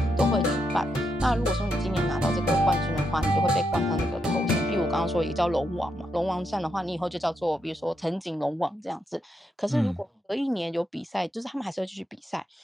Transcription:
0.00 1.13 D2 loud
0.00 0.18 F3 medium
0.00 0.18 A#3 medium
0.00 0.19 D4 medium
0.00 0.18 F4 medium
0.00 0.18 G4 medium
0.19 0.44 F3 medium
0.19 0.44 A#3 medium
0.19 0.44 D4 medium
0.19 0.44 G4 medium
0.19 0.44 D5 medium
0.19 high conga medium
0.19 maracas medium
0.44 1.45 D3 medium
0.44 1.45 A3 medium
0.44 0.94 D4 medium
0.44 1.47 D4 medium
0.44 1.47 F4 medium
0.44 cowbell loud
0.44 high conga soft
0.44 maracas loud
0.70 high conga soft
0.70 claves medium
0.70 maracas soft
0.95 1.44 F4 medium
0.95 cowbell medium
0.95 high conga loud
0.95 maracas soft
1.20 1.92 A1 loud
1.20 high conga soft
1.20 maracas medium
1.46 1.71 D5 medium
1.46 muted steel-string acoustic guitar stroke medium
1.46 cowbell loud
1.46 high conga soft
1.46 maracas medium
1.71 1.96 A3 medium
1.71 1.96 D4 medium
1.71 1.96 F4 medium
1.71 1.96 A4 medium
1.71 cowbell medium
1.71 high conga soft
1.71 claves medium
1.71 maracas soft
1.95 3.16 G1 loud
1.95 2.21 D3 medium
1.95 2.21 A3 medium
1.95 2.21 D4 medium
1.95 2.21 F4 medium
1.95 2.20 F4 medium
1.95 cowbell medium
1.95 high conga medium
1.95 maracas soft
2.21 2.47 A3 medium
2.21 2.46 D4 medium
2.21 2.46 F4 medium
2.21 2.46 D5 medium
2.21 high conga medium
2.21 maracas medium
2.47 3.47 D3 medium
2.47 3.47 F3 medium
2.47 3.48 A#3 medium
2.47 3.48 D4 medium
2.47 2.72 G4 medium
2.47 3.48 G4 medium
2.47 cowbell loud
2.47 high conga soft
2.47 claves medium
2.47 maracas medium
2.72 3.22 D4 loud
2.72 high conga soft
2.72 maracas soft
2.98 cowbell medium
2.98 high conga medium
2.98 claves medium
2.98 maracas soft
3.22 3.95 G2 medium
3.22 3.72 G4 medium
3.22 cowbell medium
3.22 high conga soft
3.22 maracas medium
3.48 muted steel-string acoustic guitar stroke medium
3.48 cowbell loud
3.48 high conga medium
3.48 maracas medium
3.73 3.98 F3 medium
3.73 3.99 A#3 medium
3.73 3.99 D4 medium
3.73 4.23 F4 medium
3.73 3.98 G4 medium
3.73 low conga medium
3.73 maracas soft
3.98 4.43 D2 medium
3.98 4.24 F3 soft
3.98 4.24 A#3 soft
3.98 4.24 D4 medium
3.98 4.23 G4 medium
3.98 cowbell medium
3.98 low conga medium
3.98 claves medium
3.98 maracas soft
4.24 4.49 F3 medium
4.24 4.49 A#3 medium
4.24 4.49 D4 medium
4.24 4.49 G4 medium
4.24 4.49 D5 medium
4.24 low conga loud
4.24 maracas medium
4.48 8.06 D2 medium
4.48 8.11 D3 medium
4.48 8.12 A3 medium
4.48 8.07 D4 medium
4.48 8.13 D4 medium
4.48 8.14 F4 medium
4.48 8.08 A4 medium
4.48 8.08 D5 medium
4.48 low bongo loud
4.48 low conga loud
4.48 claves loud
4.48 maracas loud

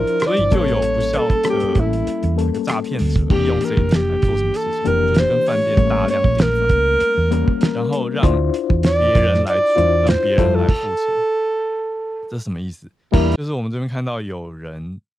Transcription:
0.00 0.55 F3 medium
0.00 0.55 D4 medium
0.00 0.56 E4 medium
0.00 0.55 F4 medium
0.00 0.28 A#4 medium
0.00 0.56 C5 medium
0.07 closed hi-hat soft
0.20 cross-stick loud
0.20 closed hi-hat medium
0.27 0.57 D5 medium
0.37 0.52 G1 medium
0.37 closed hi-hat soft
0.51 1.16 A1 medium
0.51 1.35 G3 medium
0.51 1.35 A#3 medium
0.51 1.35 C#4 medium
0.51 1.35 A4 medium
0.51 kick medium
0.51 closed hi-hat medium
0.56 1.19 C#5 loud
0.68 closed hi-hat soft
0.82 closed hi-hat medium
1.00 closed hi-hat soft
1.13 closed hi-hat medium
1.17 1.47 A4 medium
1.30 kick medium
1.30 closed hi-hat soft
1.43 2.27 G3 medium
1.43 2.28 A#3 medium
1.43 2.28 C#4 medium
1.43 2.28 A4 medium
1.43 cross-stick loud
1.43 closed hi-hat medium
1.50 1.81 G4 medium
1.60 muted fingered electric bass stroke soft
1.60 closed hi-hat soft
1.75 2.01 A1 medium
1.75 kick medium
1.75 closed hi-hat medium
1.79 2.40 E4 medium
1.93 closed hi-hat medium
2.07 closed hi-hat medium
2.23 2.49 E2 medium
2.23 closed hi-hat soft
2.36 3.20 G3 medium
2.36 3.20 A#3 medium
2.36 3.20 C#4 soft
2.36 3.20 A4 medium
2.36 closed hi-hat medium
2.54 closed hi-hat soft
2.67 cross-stick medium
2.67 closed hi-hat medium
2.84 closed hi-hat soft
2.99 3.25 D2 medium
2.99 open hi-hat medium
3.16 kick medium
3.16 closed hi-hat soft
3.29 3.55 E1 medium
3.29 4.40 E3 medium
3.29 4.40 A#3 medium
3.29 4.40 D4 medium
3.29 4.41 G4 medium
3.29 3.66 G4 medium
3.29 kick loud
3.29 crash loud
3.61 closed hi-hat medium
3.65 3.97 A#4 medium
3.77 4.14 F1 medium
3.77 kick medium
3.91 snare loud
3.91 closed hi-hat medium
3.95 4.58 G4 medium
4.22 4.48 G1 medium
4.22 kick medium
4.22 closed hi-hat medium
4.54 4.89 A4 medium
4.54 closed hi-hat medium
4.84 5.24 F1 medium
4.84 5.67 E3 medium
4.84 5.67 A#3 medium
4.84 5.67 D4 medium
4.84 5.68 G4 medium
4.84 5.20 A#4 medium
4.84 closed hi-hat medium
5.14 snare loud
5.14 closed hi-hat medium
5.19 5.49 C5 medium
5.46 6.08 C#5 loud
5.46 open hi-hat medium
5.77 6.02 A1 medium
5.77 6.87 G3 medium
5.77 6.87 A3 medium
5.77 6.87 A#3 medium
5.77 6.87 C#4 medium
5.77 kick loud
5.77 closed hi-hat medium
6.08 6.43 C#5 medium
6.08 closed hi-hat medium
6.24 6.70 A#1 medium
6.24 kick medium
6.38 7.94 A#4 medium
6.38 snare loud
6.38 closed hi-hat medium
6.69 6.95 C#2 medium
6.69 kick medium
6.69 closed hi-hat medium
7.00 muted fingered electric bass stroke soft
7.00 closed hi-hat medium
7.18 7.42 E2 medium
7.31 8.13 G3 medium
7.31 8.13 A#3 medium
7.31 8.13 C#4 medium
7.31 8.14 A#4 medium
7.31 closed hi-hat medium
7.48 kick medium
7.61 snare loud
7.61 closed hi-hat medium
7.93 closed hi-hat medium
8.23 8.48 D2 loud
8.23 9.33 D4 medium
8.23 9.33 E4 medium
8.23 9.32 F4 medium
8.23 9.33 C5 loud
8.23 kick loud
8.23 closed hi-hat medium
8.54 closed hi-hat medium
8.70 9.07 E2 medium
8.70 kick loud
8.83 9.43 D5 loud
8.83 snare loud
8.83 closed hi-hat medium
9.15 9.40 F2 medium
9.15 kick medium
9.15 closed hi-hat medium
9.34 snare soft
9.47 10.10 D5 loud
9.47 closed hi-hat medium
9.76 10.16 E2 medium
9.76 10.38 D4 medium
9.76 10.37 E4 medium
9.76 10.38 F4 medium
9.76 10.38 C5 medium
9.76 closed hi-hat medium
10.07 10.57 C5 medium
10.07 snare loud
10.07 closed hi-hat medium
10.38 10.63 F2 medium
10.38 10.65 G3 medium
10.38 10.65 E4 medium
10.38 10.66 F4 medium
10.38 10.66 A4 medium
10.38 kick loud
10.38 closed hi-hat medium
10.55 12.39 A4 medium
10.69 kick loud
10.69 crash medium
13.12 13.36 E2 loud
13.12 13.36 A#2 medium
13.12 13.36 G3 medium
13.12 13.36 A#3 medium
13.12 13.36 D4 medium
13.12 13.36 E4 medium
13.12 13.36 A#4 loud
13.12 kick loud
13.12 crash loud
13.32 closed hi-hat medium

